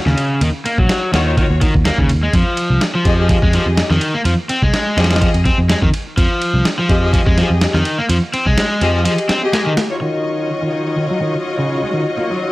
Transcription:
0.06 0.13 D#2 loud
0.06 0.40 C#3 loud
0.06 snare soft
0.18 ride medium
0.41 0.50 D#2 loud
0.41 0.48 D#3 medium
0.41 ride medium
0.65 0.77 A#3 medium
0.65 ride medium
0.78 0.85 A#1 loud
0.78 1.12 F#3 loud
0.78 kick medium
0.89 snare loud
0.89 ride medium
1.13 1.43 D#2 medium
1.13 1.36 D#3 medium
1.13 1.24 F4 loud
1.13 1.24 F#4 medium
1.13 1.24 C#5 loud
1.13 snare loud
1.13 ride medium
1.26 1.36 F4 medium
1.26 1.36 F#4 medium
1.26 1.36 C#5 medium
1.37 1.44 D#3 medium
1.37 1.52 F4 medium
1.37 1.52 F#4 medium
1.37 1.52 C#5 medium
1.37 kick medium
1.37 ride medium
1.50 1.65 D#2 medium
1.61 1.73 D#3 medium
1.61 kick loud
1.61 ride medium
1.74 1.89 D#2 medium
1.74 kick medium
1.85 1.97 A#3 medium
1.85 snare loud
1.85 ride medium
1.98 2.27 D#2 loud
1.98 2.08 C#3 medium
1.98 kick medium
2.09 ride medium
2.23 2.32 G#3 medium
2.33 2.42 F2 medium
2.33 2.81 F3 medium
2.33 kick loud
2.33 ride medium
2.57 ride medium
2.70 2.77 C2 loud
2.81 snare loud
2.81 ride medium
2.95 3.29 F3 loud
3.05 3.35 F2 medium
3.05 3.17 G4 medium
3.05 3.17 G#4 medium
3.05 3.17 D#5 loud
3.05 kick medium
3.05 ride medium
3.18 3.31 G4 medium
3.18 3.31 G#4 medium
3.18 3.31 D#5 loud
3.29 3.37 F3 medium
3.29 kick loud
3.29 ride medium
3.42 3.57 F2 medium
3.42 3.53 G#3 loud
3.42 kick medium
3.53 3.65 F3 medium
3.53 3.76 G4 medium
3.53 3.76 G#4 medium
3.53 3.76 D#5 medium
3.53 snare soft
3.53 ride medium
3.66 3.81 F2 medium
3.77 snare loud
3.77 ride medium
3.90 3.98 F2 loud
3.90 4.13 D#3 loud
3.90 snare soft
4.01 ride medium
4.14 4.20 A#3 loud
4.25 4.34 F2 medium
4.25 4.33 F3 medium
4.25 ride medium
4.49 4.61 C4 medium
4.49 ride medium
4.62 4.70 C2 loud
4.62 4.97 G#3 loud
4.62 kick loud
4.74 snare loud
4.74 ride medium
4.97 5.27 F2 medium
4.97 5.20 F3 medium
4.97 5.08 G4 loud
4.97 5.09 G#4 medium
4.97 5.09 D#5 loud
4.97 snare medium
4.97 ride medium
5.04 snare medium
5.04 ride medium
5.10 5.20 G4 medium
5.10 5.20 G#4 medium
5.10 5.20 D#5 medium
5.10 snare medium
5.10 ride medium
5.16 snare medium
5.16 ride medium
5.21 5.29 F3 medium
5.21 5.36 G4 medium
5.21 5.36 G#4 medium
5.21 5.36 D#5 medium
5.21 kick loud
5.21 ride medium
5.34 5.49 F2 medium
5.34 ride soft
5.45 5.57 C4 medium
5.45 kick medium
5.45 ride medium
5.58 5.73 F2 medium
5.69 5.76 G#3 medium
5.69 snare loud
5.69 ride medium
5.82 5.89 F2 loud
5.82 5.89 D#3 medium
5.82 kick medium
5.94 ride medium
6.18 6.26 F2 loud
6.18 6.64 F3 medium
6.18 kick loud
6.18 ride medium
6.42 ride medium
6.54 6.61 C2 loud
6.65 snare loud
6.65 ride medium
6.79 7.12 F3 loud
6.89 7.19 F2 loud
6.89 7.01 G4 medium
6.89 7.01 G#4 medium
6.89 7.01 D#5 loud
6.89 kick loud
6.89 ride medium
7.03 7.16 G4 medium
7.03 7.16 G#4 medium
7.03 7.16 D#5 loud
7.13 7.20 F3 medium
7.13 kick loud
7.13 ride medium
7.26 7.41 F2 medium
7.26 7.36 G#3 loud
7.26 kick loud
7.38 7.49 F3 medium
7.38 7.60 G4 medium
7.38 7.60 G#4 medium
7.38 7.60 D#5 medium
7.38 snare soft
7.38 ride medium
7.50 7.65 F2 medium
7.61 snare loud
7.61 ride medium
7.74 7.82 F2 loud
7.74 7.97 D#3 loud
7.74 snare soft
7.85 ride medium
7.99 8.04 A#3 loud
8.09 8.18 F2 loud
8.09 8.17 F3 medium
8.09 ride medium
8.34 8.45 C4 medium
8.34 ride medium
8.46 8.53 C2 loud
8.46 8.80 G#3 loud
8.46 kick loud
8.58 snare loud
8.58 ride medium
8.81 9.06 F2 medium
8.81 9.04 F3 medium
8.81 8.93 G4 loud
8.81 8.93 G#4 medium
8.81 8.93 D#5 loud
8.81 ride medium
8.95 9.04 G4 medium
8.95 9.04 G#4 medium
8.95 9.04 D#5 medium
9.05 9.12 F3 medium
9.05 9.20 G4 medium
9.05 9.20 G#4 medium
9.05 9.20 D#5 medium
9.05 ride medium
9.18 ride soft
9.29 9.41 C4 medium
9.29 snare loud
9.29 ride medium
9.43 9.65 G4 loud
9.43 9.64 G#4 medium
9.43 9.65 D#5 loud
9.53 9.60 G#3 medium
9.53 snare loud
9.53 ride medium
9.66 9.72 D#3 medium
9.77 snare loud
9.77 ride medium
9.90 10.00 F4 medium
9.90 10.00 F#4 medium
9.90 10.00 C#5 medium
10.01 12.51 D#3 medium
10.01 10.48 D#3 medium
10.01 12.51 F#3 medium
10.01 12.51 C#4 medium
10.01 12.51 F4 medium
10.01 12.51 F#4 medium
10.01 12.51 C#5 medium
10.01 12.51 D#5 medium
10.01 12.51 F5 medium
10.62 10.96 D#3 medium
10.97 11.04 D#3 medium
11.11 11.20 F#3 loud
11.22 11.33 D#3 medium
11.59 11.81 C#3 loud
11.82 11.88 G#3 loud
11.93 12.00 D#3 medium
12.18 12.29 A#3 medium
12.30 12.51 F#3 loud

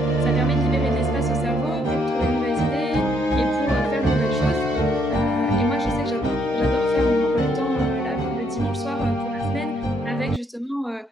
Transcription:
0.00 1.85 D2 medium
0.00 1.85 D3 medium
0.00 0.52 F3 medium
0.00 1.83 A#3 medium
0.00 2.91 A#3 medium
0.00 0.78 D4 medium
0.00 1.81 F4 medium
0.00 1.86 F4 medium
0.00 0.74 A#4 medium
0.00 1.81 D5 medium
0.08 0.44 D#5 medium
0.43 1.83 F5 medium
0.78 1.14 A3 medium
1.13 1.50 A#3 medium
1.49 1.88 C4 medium
1.84 1.93 D#2 medium
1.84 1.93 D#3 medium
1.84 1.92 A#3 medium
1.84 2.54 A#3 medium
1.84 2.97 A#3 medium
1.84 1.92 D#4 medium
1.84 4.01 D#4 medium
1.84 2.60 G4 medium
1.84 2.95 G5 medium
1.84 1.93 G5 medium
2.21 2.29 D#2 medium
2.21 2.29 D#3 medium
2.21 2.29 A#3 medium
2.21 2.29 D#4 medium
2.21 2.29 G5 medium
2.57 2.67 D#2 medium
2.57 2.65 D#3 medium
2.57 2.65 A#3 medium
2.57 2.95 D4 medium
2.57 2.66 D#4 medium
2.57 2.96 A#4 medium
2.57 2.66 G5 medium
2.93 3.03 C2 medium
2.93 3.03 C3 medium
2.93 3.03 G#3 medium
2.93 4.05 G#3 medium
2.93 4.04 G#3 medium
2.93 3.02 D#4 medium
2.93 3.67 D#4 medium
2.93 3.69 C5 loud
2.93 3.01 G#5 medium
2.93 4.03 G#5 medium
3.31 3.40 C2 medium
3.31 3.39 C3 medium
3.31 3.40 G#3 medium
3.31 3.39 D#4 soft
3.31 3.39 G#5 medium
3.67 3.76 C2 medium
3.67 3.75 C3 medium
3.67 3.76 G#3 medium
3.67 3.77 D#4 medium
3.67 3.87 F4 medium
3.67 3.87 D5 loud
3.67 3.76 G#5 medium
3.85 4.04 D4 medium
3.85 4.02 A#4 medium
4.03 4.13 D2 medium
4.03 4.12 D3 medium
4.03 5.10 D3 medium
4.03 5.11 A3 medium
4.03 4.12 A3 medium
4.03 5.15 A3 medium
4.03 6.06 D4 medium
4.03 4.13 D4 medium
4.03 4.78 F#4 medium
4.03 4.77 C5 loud
4.03 5.11 F#5 medium
4.03 4.14 F#5 medium
4.40 4.49 D2 medium
4.40 4.48 D3 medium
4.40 4.49 A3 medium
4.40 4.50 D4 medium
4.40 4.49 F#5 medium
4.75 4.86 D2 medium
4.75 4.85 D3 medium
4.75 4.86 A3 medium
4.75 4.85 D4 medium
4.75 5.15 D4 medium
4.75 5.15 A#4 medium
4.75 4.84 F#5 medium
5.13 5.22 G1 medium
5.13 5.22 G2 medium
5.13 6.06 G3 medium
5.13 6.06 A#3 medium
5.13 5.22 A#3 medium
5.13 6.24 A#3 medium
5.13 6.07 D4 medium
5.13 5.22 D4 medium
5.13 5.95 G5 medium
5.13 5.21 G5 medium
5.50 5.59 G1 medium
5.50 5.58 G2 medium
5.50 5.59 A#3 medium
5.50 5.59 D4 medium
5.50 5.60 G5 medium
5.86 5.95 G1 medium
5.86 5.94 G2 medium
5.86 5.95 A#3 medium
5.86 5.96 D4 medium
5.86 5.95 G5 soft
6.05 6.24 A#3 medium
6.05 6.23 G4 medium
6.23 6.32 C2 medium
6.23 6.31 C3 medium
6.23 7.33 G3 medium
6.23 6.31 C4 medium
6.23 6.76 D#4 medium
6.23 6.31 D#4 medium
6.23 7.40 D#4 medium
6.23 7.36 D#4 medium
6.23 7.40 A#4 loud
6.23 6.32 G5 medium
6.23 7.39 G5 medium
6.61 6.70 C2 medium
6.61 6.69 C3 medium
6.61 6.69 C4 soft
6.61 6.69 D#4 medium
6.61 6.71 G5 medium
6.81 7.37 D4 medium
6.98 7.07 C2 medium
6.98 7.06 C3 medium
6.98 7.06 C4 soft
6.98 7.06 D#4 medium
6.98 7.08 G5 medium
7.36 7.46 D2 medium
7.36 7.44 D3 medium
7.36 8.59 F#3 medium
7.36 8.42 C4 medium
7.36 7.47 C4 soft
7.36 7.98 C4 medium
7.36 8.59 C4 medium
7.36 7.47 D4 medium
7.36 7.98 A4 medium
7.36 8.58 F#5 medium
7.36 7.47 F#5 medium
7.76 7.87 D2 soft
7.76 7.84 D3 soft
7.76 7.86 C4 soft
7.76 7.86 D4 soft
7.76 7.87 F#5 soft
7.99 8.19 A3 medium
7.99 8.19 F#4 medium
8.17 8.26 D2 soft
8.17 8.27 D3 soft
8.17 8.39 A#3 medium
8.17 8.26 C4 soft
8.17 8.27 D4 soft
8.17 8.42 G4 medium
8.17 8.27 F#5 soft
8.39 8.59 A3 medium
8.39 8.61 F#4 medium
8.58 8.67 G1 soft
8.58 8.68 G2 medium
8.58 10.36 G3 medium
8.58 10.36 A#3 medium
8.58 9.72 A#3 medium
8.58 8.67 A#3 soft
8.58 8.67 D4 soft
8.58 10.36 G4 medium
8.58 8.68 G5 soft
8.58 10.36 G5 medium
8.99 9.09 G1 soft
8.99 9.07 G2 soft
8.99 9.09 A#3 soft
8.99 9.08 D4 soft
8.99 9.08 G5 soft
9.40 9.50 G1 soft
9.40 9.51 G2 soft
9.40 9.50 A#3 soft
9.40 9.49 D4 soft
9.40 9.48 G5 soft
9.82 9.92 G1 soft
9.82 9.92 G2 soft
9.82 10.36 D3 medium
9.82 9.90 A#3 soft
9.82 10.27 C4 medium
9.82 9.91 D4 soft
9.82 9.91 G5 soft
10.26 10.36 G1 soft
10.26 10.35 G2 soft
10.26 10.36 A#3 soft
10.26 10.35 A#3 soft
10.26 10.35 D4 soft
10.26 10.35 G5 soft

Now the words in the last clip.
Ça permet de libérer de l'espace au cerveau pour trouver de nouvelles idées et pour euh, faire de nouvelles choses. Et moi, je sais que j'adore, j'adore faire mon emploi du temps le dimanche soir pour la semaine avec justement